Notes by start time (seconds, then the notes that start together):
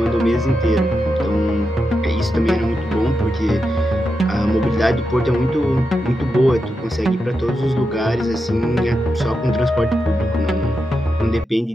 Already playing: D#2
0.06 A#2 C5
0.20 A#3
0.34 D#2
0.49 G#2
0.63 D#2
0.77 F#3
0.92 A#2
1.06 D#2
1.20 C#3 A#4
1.34 D#2
1.48 G#2
1.77 A#2
1.91 A#3
2.06 D#2
2.20 G#2
2.34 D#2
2.48 F#3
2.63 A#2
2.77 D#2
2.91 C#3 A#4
3.06 D#2
3.20 G#2
3.49 A#2 C#5
3.63 A#3
3.77 D#2
3.91 G#2
4.06 D#2 C5
4.20 F#3
4.34 A#2
4.48 D#2
4.63 C#3 A#4
4.77 D#2
4.91 G#2
5.20 A#2
5.34 A#3
5.49 D#2
5.63 G#2
5.77 D#2
5.91 F#3
6.06 A#2
6.20 D#2
6.34 C#3
6.49 D#2
6.63 G#2
6.91 D#2
7.06 F#3
7.20 A#2
7.34 D#2
7.48 C#3 G#4
7.63 D#2
7.77 G#2
8.05 A#2 A#4
8.20 A#3
8.34 D#2
8.49 G#2
8.63 D#2
8.77 F#3
8.91 A#2
9.06 D#2
9.20 C#3 D#5
9.34 D#2
9.49 G#2
9.77 A#2
9.92 A#3
10.06 D#2 C#5
10.20 G#2
10.34 D#2
10.49 F#3
10.63 A#2
10.77 D#2
10.92 C#3
11.06 D#2
11.20 G#2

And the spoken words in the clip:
anda o mês inteiro. Então é, isso também era muito bom porque a mobilidade do Porto é muito muito boa, tu consegue ir para todos os lugares assim só com transporte público, não não depende